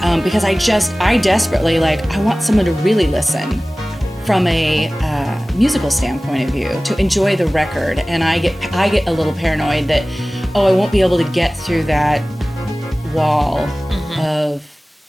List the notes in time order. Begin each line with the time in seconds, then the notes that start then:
Already playing: F1 F3 G#3 C4 D#4 G#4 C5 D#5 G#5 D#6
0.06 D#4, muted clean electric guitar stroke, kick, closed hi-hat
0.20 D#4 G#4 C5, closed hi-hat
0.30 F2 D#4 F4 G#4 D#5, closed hi-hat
0.45 muted clean electric guitar stroke, closed hi-hat
0.55 F1 D#4 F4 G#4 C5, kick, snare, clap
0.70 muted clean electric guitar stroke, closed hi-hat
0.80 F2 D#4, muted clean electric guitar stroke, closed hi-hat
0.94 D#4 G#4 D#5, closed hi-hat
1.04 F1 F4 F5, muted clean electric guitar stroke, kick, closed hi-hat
1.18 D#4 G#4 C5, closed hi-hat
1.29 F2 F3 G#3 C4 D#4 G4, muted clean electric guitar stroke, closed hi-hat
1.37 G#4
1.44 muted clean electric guitar stroke, closed hi-hat
1.54 A#1 C4, muted clean electric guitar stroke, kick, snare, clap
1.68 D#4 G#4 C5
1.77 C#2 D#4 G#4 C5, snare, open hi-hat
1.92 muted clean electric guitar stroke, closed hi-hat
2.01 D#2 F3 A#3 C#4 D#4 F#4 A#4 F#5 A#5 D#6, kick, closed hi-hat
2.06 F#3 A#3 A#4 C#5
2.16 muted clean electric guitar stroke, closed hi-hat
2.27 D#3 C#4 F#4 A#4, closed hi-hat
2.41 C#4 F#4 A#4, closed hi-hat
2.53 D#2, kick, snare, clap
2.66 muted clean electric guitar stroke, closed hi-hat
2.77 D#3 C#4 F#4 A#4, closed hi-hat
2.91 muted clean electric guitar stroke, closed hi-hat
3.02 D#2, kick, closed hi-hat
3.15 muted clean electric guitar stroke, closed hi-hat
3.27 D#3 C#4 D#4 F#4 A#4 D#5, closed hi-hat
3.41 F#3 D#4 A#4, muted clean electric guitar stroke, closed hi-hat
3.51 D#2, kick, snare, clap
3.66 muted clean electric guitar stroke, closed hi-hat
3.77 G#1 F#3 C#4 D#4 F#4 A#4, open hi-hat
3.90 muted clean electric guitar stroke, closed hi-hat
3.99 A#1 G#3 A#3 C#4 F4 G#4 A#4 C#5 F5 G#5 C#6, muted clean electric guitar stroke, kick, closed hi-hat
4.16 C#4 G#4 A#4
4.25 A#2 C#4 G#4 C#5, closed hi-hat
4.40 A#2, muted clean electric guitar stroke, closed hi-hat
4.51 A#1 C#4 G#4 A#4, kick, snare, clap
4.64 F3 C#4 G#4, muted clean electric guitar stroke, closed hi-hat
4.75 A#2 A#3 G#4 C#5, muted clean electric guitar stroke, closed hi-hat
4.89 F3 C#4 G#4 C#5, closed hi-hat
4.99 A#1, muted clean electric guitar stroke, kick, closed hi-hat
5.14 C#4 G#4 A#4
5.25 A#2 F3 C#4 G#4, muted clean electric guitar stroke, closed hi-hat
5.38 muted clean electric guitar stroke, closed hi-hat
5.48 B1, muted clean electric guitar stroke, kick, snare, clap
5.62 F3 C#4 G#4 A#4, closed hi-hat
5.74 C#2 G#3 C#4 F4 A#4 B4, snare, open hi-hat
5.83 B4
5.88 muted clean electric guitar stroke, closed hi-hat
5.98 G#3 C#4 F4 B4, kick, closed hi-hat
6.13 muted clean electric guitar stroke
6.23 C#3 C#4 F4 B4, closed hi-hat
6.37 C#3 C#4 F4 B4, closed hi-hat
6.48 C#2, kick, snare, clap
6.63 F3 C#4 G#4, muted clean electric guitar stroke
6.72 C#3 G#3 C#4 F4 B4, closed hi-hat
6.86 F3 C#4 G#4, muted clean electric guitar stroke, closed hi-hat
6.97 C#2, kick, closed hi-hat
7.12 muted clean electric guitar stroke
7.21 C#3 F3 C#4 F4 G#4 B4, closed hi-hat
7.35 muted clean electric guitar stroke, closed hi-hat
7.47 F#1, kick, snare, clap
7.60 F3 C#4 G#4, muted clean electric guitar stroke
7.71 F1 C#4 F4 B4, open hi-hat
7.85 muted clean electric guitar stroke, closed hi-hat
7.95 F#1 F#3 C#4 F4 A#4 C#5 C#6, muted clean electric guitar stroke, kick, closed hi-hat
8.09 C#4 F4 A#4
8.21 F#2 C#4 F4 C#5, closed hi-hat
8.35 F#2, muted clean electric guitar stroke, closed hi-hat
8.45 F#1 C#4 F4 A#4, kick, snare, clap
8.60 F#3 F4 A#4, muted clean electric guitar stroke, closed hi-hat
8.70 F#2 A#3 F#4 C#5, muted clean electric guitar stroke, closed hi-hat
8.84 F#3 C#4 F4 A#4 C#5, closed hi-hat
8.95 F#1, muted clean electric guitar stroke, kick, closed hi-hat
9.10 C#4 F4 A#4
9.21 F#2 F#3 F4 A#4, muted clean electric guitar stroke, closed hi-hat
9.34 muted clean electric guitar stroke, closed hi-hat
9.45 G#1, muted clean electric guitar stroke, kick, snare, clap
9.59 F#3 C#4 F4 A#4, closed hi-hat
9.69 A#1 C#4 F4 A#4, open hi-hat
9.83 muted clean electric guitar stroke, closed hi-hat
9.92 B1 F#3 B3 D#4 F#4 A#4 A#5 D#6, kick, closed hi-hat
10.07 muted clean electric guitar stroke
10.17 B2 D#4 F#4 A#4, closed hi-hat
10.32 B2 D#4 F#4 A#4, closed hi-hat
10.44 B1, kick, snare, clap
10.58 F#3 D#4 A#4, muted clean electric guitar stroke, closed hi-hat
10.68 B2 D#4 F#4 A#4, closed hi-hat
10.82 F#3 D#4 A#4, muted clean electric guitar stroke, closed hi-hat
10.92 B1, kick, closed hi-hat
11.07 muted clean electric guitar stroke, closed hi-hat
11.18 B2 F#3 D#4 F#4 A#4, closed hi-hat
11.32 muted clean electric guitar stroke, closed hi-hat
11.42 F#1, kick, snare, clap
11.57 F#3 D#4 A#4, muted clean electric guitar stroke
11.67 G#1 D#4 F#4 A#4, snare, open hi-hat
11.81 muted clean electric guitar stroke, closed hi-hat
11.91 A#1 G#3 C#4 F4 G#4 A#4 F5 G#5 C#6, muted clean electric guitar stroke, kick, closed hi-hat
12.06 C#4 G#4 A#4
12.15 A#2 C#4 G#4 C#5, closed hi-hat
12.29 A#2, muted clean electric guitar stroke, closed hi-hat
12.40 A#1 C#4 G#4 A#4, kick, snare, clap
12.55 F3 C#4 G#4, muted clean electric guitar stroke, closed hi-hat
12.65 A#2 C#4 G#4, muted clean electric guitar stroke, closed hi-hat
12.79 F3 C#4 G#4 C#5, closed hi-hat
12.91 A#1, muted clean electric guitar stroke, kick, closed hi-hat
13.05 C#4 G#4 A#4, closed hi-hat
13.16 A#2 F3 C#4 G#4, muted clean electric guitar stroke, closed hi-hat
13.29 muted clean electric guitar stroke, closed hi-hat
13.41 B1, muted clean electric guitar stroke, kick, snare, clap
13.54 G#3 C#4 F4 G#4 A#4 B4
13.65 C#2 G#3 C#4 F4 B4, open hi-hat
13.79 muted clean electric guitar stroke, closed hi-hat
13.90 C#4 F4 G#4 B4, kick, closed hi-hat
14.05 muted clean electric guitar stroke
14.15 C#3 C#4 F4 B4, closed hi-hat